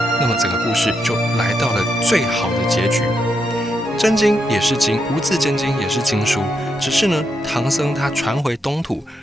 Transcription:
Already playing: cello section A#2, harp A#2 F3 F4 A#4, violin section A#3 D4 F6, viola section F5
0.05 harp D4
0.29 harp F4
0.53 harp A#4
0.64 viola section E5, violin section E6
0.78 harp F4
1.00 cello section A#2, harp A#2, violin section A#3 D4 D6, viola section D5
1.26 harp F3
1.50 harp D4
1.74 harp F4
1.98 harp A#4
2.22 harp F4
2.45 harp A#2, viola section C5, violin section C6
2.70 harp F3
2.94 harp D4
3.16 harp F4, viola section A#4, violin section A#5
3.42 harp A#4
3.66 harp F4
3.89 cello section C#3, harp C#3, violin section G#3 C#4 G#5, viola section G#4
4.15 harp G#3
4.39 harp C#4
4.64 harp E4
4.88 harp G#4
4.99 viola section A#4, violin section A#5
5.13 harp E4
5.36 harp C#3, viola section G#4, violin section G#5
5.62 harp G#3
5.88 harp C#4
6.10 harp E4, viola section F#4, violin section F#5
6.39 harp G#4
6.65 harp E4
6.90 harp C#3, cello section C#3, violin section G#3 C#4 E5, viola section E4
7.18 harp G#3
7.45 harp C#4
7.70 harp E4
7.97 harp G#4
8.23 harp E4

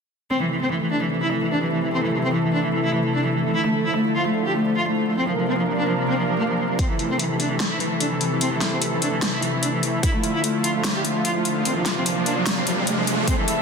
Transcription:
0.30 supersaw synth C3 E3 A3 E4 A4, cello C4
0.41 cello E3
0.51 cello E3
0.61 cello C4
0.71 cello E3
0.81 cello E3
0.91 cello D4
1.02 cello E3
1.11 cello E3
1.22 cello E4
1.32 cello E3
1.42 cello E3
1.52 cello D4
1.63 cello E3
1.72 cello E3
1.83 cello E3
1.92 cello C4
2.03 cello E3
2.13 cello E3
2.23 cello C4
2.33 cello E3
2.44 cello E3
2.53 cello D4
2.64 cello E3
2.74 cello E3
2.84 cello E4
2.94 cello E3
3.05 cello E3
3.14 cello D4
3.25 cello E3
3.34 cello E3
3.45 cello E3
3.55 supersaw synth D3 F3, cello E4
3.65 cello A3
3.75 cello A3
3.85 cello E4
3.95 cello A3
4.06 cello A3
4.15 cello F4
4.26 cello A3
4.36 cello A3
4.46 cello G4
4.56 cello A3
4.67 cello A3
4.76 cello F4
4.87 cello A3
4.97 cello A3
5.07 cello A3
5.17 supersaw synth C3 F3 A#3 D4 A#4, cello C4
5.27 cello F3
5.37 cello F3
5.48 cello C4
5.58 cello F3
5.68 cello F3
5.78 cello D4
5.88 cello F3
5.98 cello F3
6.09 cello C4
6.18 cello F3
6.29 cello F3
6.38 cello A#3
6.49 cello F3
6.59 cello F3
6.69 cello F3
6.79 supersaw synth E3 A3 E4 A4, cello C4, kick, closed hi-hat
6.89 cello E3
6.99 cello E3, closed hi-hat
7.10 cello C4
7.19 cello E3, closed hi-hat
7.30 cello E3
7.40 cello D4, closed hi-hat
7.50 cello E3
7.60 cello E3, snare, closed hi-hat
7.71 cello E4
7.80 cello E3, closed hi-hat
7.91 cello E3
8.00 cello D4, closed hi-hat
8.11 cello E3
8.21 cello E3, closed hi-hat
8.31 cello E3
8.41 cello C4, closed hi-hat
8.52 cello E3
8.61 cello E3, snare, closed hi-hat
8.72 cello C4
8.81 cello E3, closed hi-hat
8.92 cello E3
9.02 cello D4, closed hi-hat
9.12 cello E3
9.22 cello E3, snare, closed hi-hat
9.33 cello E4
9.42 cello E3, closed hi-hat
9.53 cello E3
9.63 cello D4, closed hi-hat
9.73 cello E3
9.83 cello E3, closed hi-hat
9.94 cello E3
10.03 supersaw synth D3 F3 F4, cello E4, kick, closed hi-hat, riser
10.14 cello A3
10.23 cello A3, closed hi-hat
10.34 cello E4
10.44 cello A3, closed hi-hat
10.55 cello A3
10.64 cello F4, closed hi-hat
10.75 cello A3
10.84 cello A3, snare, closed hi-hat
10.95 cello G4
11.04 cello A3, closed hi-hat
11.15 cello A3
11.25 cello F4, closed hi-hat
11.35 cello A3
11.45 cello A3, closed hi-hat
11.56 cello A3
11.65 supersaw synth C3 A#3 D4, cello C4, closed hi-hat
11.76 cello F3
11.86 cello F3, snare, closed hi-hat
11.96 cello C4
12.06 cello F3, closed hi-hat
12.17 cello F3
12.26 cello D4, closed hi-hat
12.37 cello F3
12.46 cello F3, snare, closed hi-hat
12.57 cello C4
12.67 cello F3, closed hi-hat
12.77 cello F3
12.87 cello A3, closed hi-hat
12.98 cello F3
13.07 cello F3, closed hi-hat
13.18 cello F3
13.27 supersaw synth C3 E3 A3 E4 A4, cello C4, string section A4, kick, closed hi-hat, riser
13.38 cello E3
13.46 cello E3, string section E5, closed hi-hat

